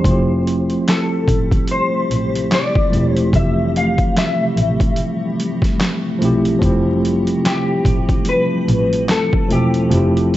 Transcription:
0.00 1.59 F3 medium
0.00 0.84 C5 medium
0.04 0.66 F1 loud
0.04 10.36 C3 medium
0.04 10.36 G3 medium
0.04 10.36 A3 medium
0.04 1.60 A3 medium
0.04 1.60 C4 medium
0.04 6.58 G4 loud
0.04 kick medium
0.04 closed hi-hat medium
0.09 1.61 E4 medium
0.09 1.62 G4 medium
0.47 closed hi-hat medium
0.70 closed hi-hat soft
0.88 1.71 A4 medium
0.88 snare loud
0.88 clap medium
0.88 closed hi-hat medium
1.28 1.66 A1 medium
1.28 kick medium
1.28 closed hi-hat medium
1.51 kick medium
1.51 closed hi-hat soft
1.67 2.53 C5 loud
1.67 closed hi-hat medium
2.10 2.48 A1 medium
2.10 closed hi-hat medium
2.35 closed hi-hat medium
2.52 3.14 D5 loud
2.52 snare loud
2.52 clap medium
2.52 closed hi-hat medium
2.75 kick loud
2.89 3.30 E1 medium
2.89 3.29 F3 medium
2.89 3.30 A3 medium
2.89 3.31 C4 medium
2.93 3.32 E4 medium
2.93 3.32 G4 medium
2.93 closed hi-hat medium
3.14 3.35 C5 loud
3.14 closed hi-hat soft
3.32 3.95 F1 loud
3.32 4.87 F3 medium
3.32 4.88 A3 medium
3.32 4.89 C4 medium
3.32 3.73 E5 loud
3.32 kick loud
3.32 closed hi-hat medium
3.37 4.90 E3 medium
3.37 4.91 G4 medium
3.76 4.18 F5 loud
3.76 closed hi-hat medium
3.98 kick loud
3.98 closed hi-hat soft
4.17 5.36 E5 loud
4.17 snare loud
4.17 clap medium
4.17 closed hi-hat medium
4.57 4.94 A1 medium
4.57 closed hi-hat medium
4.80 kick medium
4.80 closed hi-hat soft
4.96 closed hi-hat medium
5.40 closed hi-hat medium
5.62 kick medium
5.62 snare soft
5.62 closed hi-hat medium
5.81 snare loud
5.81 clap medium
5.81 closed hi-hat medium
6.19 6.44 B1 medium
6.19 6.58 F3 medium
6.19 6.59 A3 medium
6.19 6.60 C4 medium
6.19 closed hi-hat medium
6.24 6.61 E4 medium
6.24 6.62 G4 loud
6.45 closed hi-hat soft
6.59 7.24 F1 loud
6.59 8.15 F3 medium
6.59 10.36 F3 medium
6.59 8.16 A3 medium
6.59 8.17 C4 medium
6.59 kick loud
6.59 closed hi-hat medium
6.64 8.18 E4 medium
6.64 8.18 G4 medium
7.05 closed hi-hat medium
7.27 closed hi-hat soft
7.45 8.28 G4 medium
7.45 snare loud
7.45 clap medium
7.45 closed hi-hat loud
7.85 8.23 A1 medium
7.85 kick loud
7.85 closed hi-hat medium
8.09 kick medium
8.09 closed hi-hat soft
8.25 closed hi-hat medium
8.29 9.10 B4 loud
8.67 9.05 A1 medium
8.67 closed hi-hat medium
8.93 closed hi-hat medium
9.09 9.52 A4 medium
9.09 snare loud
9.09 clap medium
9.09 closed hi-hat medium
9.33 kick loud
9.48 9.88 E1 medium
9.48 9.88 F3 medium
9.48 9.88 A3 medium
9.48 9.89 C4 medium
9.48 closed hi-hat medium
9.53 9.90 E4 medium
9.53 10.29 G4 medium
9.53 9.91 A4 medium
9.74 closed hi-hat soft
9.89 10.36 F1 loud
9.89 10.36 F3 medium
9.89 10.36 A3 medium
9.89 10.36 C4 medium
9.89 closed hi-hat medium
9.94 10.36 E4 medium
9.94 10.36 G4 medium
10.17 closed hi-hat soft

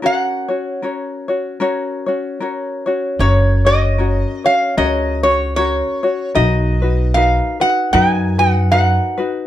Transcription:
0.02 0.49 C#4 medium
0.02 0.49 F#4 medium
0.02 0.49 A#4 medium
0.02 0.47 C#5 medium
0.02 2.38 F#5 medium
0.48 0.82 C#4 soft
0.48 0.83 F#4 soft
0.48 0.82 C#5 medium
0.82 1.29 C#4 medium
0.82 1.28 F#4 medium
0.82 1.28 A#4 soft
0.82 1.27 C#5 medium
1.28 1.59 C#4 soft
1.28 1.60 F#4 soft
1.28 1.60 C#5 medium
1.60 2.07 C#4 medium
1.60 2.07 F#4 medium
1.60 2.07 A#4 medium
1.60 2.05 C#5 medium
2.06 2.40 C#4 soft
2.06 2.40 F#4 medium
2.06 2.40 C#5 medium
2.40 2.87 C#4 medium
2.40 2.86 F#4 medium
2.40 2.86 A#4 medium
2.40 2.85 C#5 medium
2.86 3.19 C#4 soft
2.86 3.20 F#4 medium
2.86 3.19 C#5 medium
3.19 4.22 F#1 medium
3.19 3.66 C#4 medium
3.19 3.65 F#4 medium
3.19 3.66 A#4 medium
3.19 3.67 C#5 medium
3.19 3.64 C#5 medium
3.65 3.98 C#4 soft
3.65 3.99 F#4 soft
3.65 3.98 C#5 soft
3.65 4.45 D#5 medium
3.98 4.45 C#4 medium
3.98 4.44 F#4 medium
3.98 4.44 A#4 medium
3.98 4.43 C#5 medium
4.44 4.77 C#4 soft
4.44 4.77 F#4 soft
4.44 4.77 C#5 soft
4.44 4.77 F5 medium
4.77 5.80 C#2 medium
4.77 5.24 C#4 medium
4.77 5.23 F#4 medium
4.77 5.23 A#4 medium
4.77 5.22 C#5 medium
4.77 5.23 D#5 medium
5.23 5.56 C#4 soft
5.23 5.57 F#4 soft
5.23 5.56 C#5 medium
5.23 5.55 C#5 medium
5.56 6.03 C#4 medium
5.56 6.03 F#4 medium
5.56 6.02 A#4 medium
5.56 6.31 C#5 medium
5.56 6.02 C#5 medium
6.03 6.35 C#4 soft
6.03 6.34 F#4 soft
6.03 6.36 C#5 medium
6.35 7.39 B1 medium
6.35 6.81 D#4 medium
6.35 6.82 F#4 medium
6.35 6.81 A#4 medium
6.35 6.81 B4 medium
6.35 7.14 D#5 medium
6.82 7.14 D#4 soft
6.82 7.15 F#4 soft
6.82 7.15 B4 medium
7.14 7.61 D#4 medium
7.14 7.60 F#4 medium
7.14 7.61 A#4 medium
7.14 7.59 B4 medium
7.14 7.57 F5 loud
7.60 7.93 D#4 soft
7.60 7.93 F#4 soft
7.60 7.93 B4 soft
7.60 7.92 F#5 medium
7.93 8.96 F#2 loud
7.93 8.39 D#4 medium
7.93 8.38 F#4 medium
7.93 8.39 A#4 medium
7.93 8.37 B4 medium
7.93 8.11 G5 loud
8.11 8.39 G#5 loud
8.38 8.71 D#4 soft
8.38 8.72 F#4 soft
8.38 8.72 B4 soft
8.38 8.70 F#5 medium
8.71 9.19 D#4 medium
8.71 9.17 F#4 medium
8.71 9.18 A#4 medium
8.71 9.16 B4 medium
8.71 9.31 F#5 loud
9.18 9.46 D#4 soft
9.18 9.46 F#4 medium
9.18 9.46 B4 medium

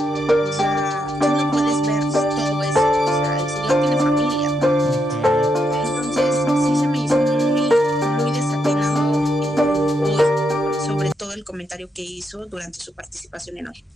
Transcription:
0.00 11.13 D3 medium
0.00 1.20 D4 medium
0.00 11.13 D4 medium
0.00 0.58 G4 medium
0.00 4.75 G4 medium
0.00 0.28 A#4 medium
0.00 2.75 A#4 medium
0.00 0.29 D5 medium
0.00 11.13 D5 medium
0.00 11.13 D6 medium
0.16 cabasa soft
0.29 1.21 A#4 medium
0.29 1.22 D5 medium
0.29 cabasa soft
0.46 cabasa soft
0.59 1.20 G4 medium
0.59 cabasa medium
0.77 cabasa soft
0.91 cabasa medium
1.08 cabasa soft
1.21 1.52 D4 medium
1.21 2.13 G4 medium
1.21 2.15 D5 medium
1.21 cabasa medium
1.39 cabasa soft
1.52 2.13 D4 medium
1.52 cabasa soft
1.71 cabasa soft
1.84 cabasa medium
2.01 cabasa soft
2.14 3.69 D4 soft
2.14 2.83 G4 medium
2.14 2.76 D5 medium
2.14 cabasa soft
2.31 cabasa soft
2.46 cabasa medium
2.63 cabasa soft
2.76 5.22 A4 medium
2.76 3.69 C5 medium
2.76 cabasa soft
2.94 cabasa soft
3.07 3.68 F4 medium
3.07 cabasa medium
3.24 cabasa soft
3.39 cabasa medium
3.51 9.50 C5 medium
3.56 cabasa soft
3.69 3.99 D4 medium
3.69 4.61 F4 medium
3.69 4.62 C5 medium
3.69 cabasa medium
3.86 cabasa soft
4.00 4.61 D4 medium
4.00 cabasa soft
4.17 9.27 F4 medium
4.17 cabasa soft
4.30 cabasa medium
4.48 cabasa soft
4.62 6.16 D4 medium
4.62 5.54 F4 medium
4.62 5.23 C5 medium
4.62 cabasa soft
4.79 cabasa soft
4.82 cabasa soft
4.84 cabasa soft
4.85 cabasa soft
4.88 cabasa soft
4.90 cabasa soft
4.92 cabasa soft
4.92 cabasa medium
5.10 cabasa soft
5.24 7.70 A4 medium
5.24 6.16 C5 medium
5.24 cabasa soft
5.43 cabasa soft
5.55 6.16 F4 medium
5.55 cabasa medium
5.72 cabasa soft
5.86 cabasa medium
6.03 cabasa soft
6.16 6.47 D4 medium
6.16 7.09 F4 soft
6.16 7.10 C5 medium
6.16 cabasa medium
6.35 cabasa soft
6.47 7.09 D4 medium
6.47 cabasa soft
6.65 cabasa soft
6.78 cabasa medium
6.95 cabasa soft
7.09 8.64 D4 medium
7.09 7.78 F4 soft
7.09 7.71 C5 medium
7.09 cabasa soft
7.26 cabasa soft
7.40 cabasa medium
7.57 cabasa soft
7.71 10.17 A#4 medium
7.71 8.65 D5 medium
7.71 cabasa soft
7.76 cabasa soft
7.80 cabasa soft
7.84 cabasa soft
7.88 cabasa soft
7.92 11.13 G4 medium
7.92 cabasa soft
7.95 cabasa soft
7.99 cabasa soft
8.02 8.64 G4 medium
8.02 cabasa medium
8.19 11.13 A#4 medium
8.19 cabasa soft
8.34 cabasa medium
8.50 cabasa soft
8.64 8.95 D4 medium
8.64 9.56 G4 medium
8.64 9.58 D5 medium
8.64 cabasa medium
8.82 cabasa soft
8.95 9.57 D4 medium
8.95 cabasa soft
9.13 cabasa soft
9.26 cabasa medium
9.44 cabasa soft
9.57 11.12 D4 medium
9.57 10.49 G4 soft
9.57 10.19 D5 medium
9.57 cabasa medium
9.75 cabasa soft
9.89 cabasa medium
10.05 cabasa soft
10.19 11.13 A#4 medium
10.19 11.13 D5 medium
10.19 cabasa medium
10.37 cabasa soft
10.50 11.12 G4 medium
10.50 cabasa medium
10.73 cabasa soft
10.99 cabasa soft

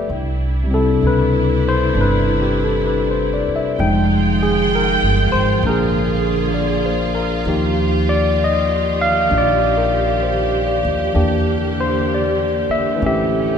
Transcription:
0.00 0.17 E5 soft
0.09 0.98 C2 medium
0.09 3.77 D4 medium
0.09 3.77 E4 medium
0.64 3.76 C3 soft
0.64 3.77 G3 soft
0.71 3.79 C4 soft
0.71 3.81 E4 medium
0.71 1.02 A4 medium
1.02 1.90 C#2 medium
1.07 1.63 B4 medium
1.69 1.96 C5 medium
1.95 3.44 G1 medium
1.95 3.80 D4 soft
2.01 2.85 B4 medium
2.42 2.70 G4 soft
2.64 2.96 A4 soft
2.87 3.29 B4 soft
3.11 3.49 C5 soft
3.34 3.62 D5 soft
3.48 muted upright bass stroke soft
3.56 3.88 E5 soft
3.79 4.98 F1 medium
3.79 5.62 D#3 medium
3.79 5.57 F3 medium
3.79 5.63 G#3 soft
3.79 5.62 G#3 medium
3.79 5.63 D#4 soft
3.79 11.14 F4 medium
3.79 5.64 G5 medium
3.79 5.62 G5 medium
4.43 4.71 G#4 medium
4.75 5.32 A#4 medium
5.02 5.30 G1 medium
5.32 5.61 G#1 medium
5.32 5.62 C5 medium
5.58 7.45 D3 medium
5.58 7.45 F3 soft
5.62 7.43 A#1 medium
5.62 7.46 A#3 soft
5.62 7.45 A#3 medium
5.62 7.48 D4 soft
5.62 7.45 G#4 medium
5.67 7.50 G#4 medium
5.67 6.53 A#4 medium
6.54 7.12 D5 soft
6.86 7.33 C5 soft
7.15 7.63 A#4 soft
7.45 9.27 D#2 medium
7.45 11.13 D#3 medium
7.45 11.16 F3 soft
7.45 11.14 A#3 soft
7.45 11.16 D#4 soft
7.45 13.57 G4 medium
7.45 11.15 G4 soft
8.09 8.39 D5 medium
8.44 9.01 D#5 medium
9.01 9.31 F5 medium
9.30 10.81 A#1 medium
9.30 11.13 D4 soft
9.30 11.17 F4 soft
9.38 10.23 D5 medium
9.77 10.43 A#4 soft
10.23 10.96 C5 soft
10.67 11.34 D5 soft
10.85 11.14 D#2 medium
11.13 12.65 E2 medium
11.13 13.57 D3 medium
11.13 12.95 E3 soft
11.13 13.01 A#3 soft
11.13 13.00 A#3 medium
11.13 13.00 D4 soft
11.13 13.01 G4 medium
11.81 12.09 C5 medium
12.14 12.71 D5 medium
12.69 13.01 E5 medium
12.69 muted upright bass stroke soft
12.96 13.57 E3 medium
12.96 13.57 A3 soft
13.02 13.57 A1 medium
13.02 13.57 A3 medium
13.02 13.57 C#4 soft
13.02 13.57 C#4 medium
13.06 13.57 G4 medium
13.06 13.57 E5 medium

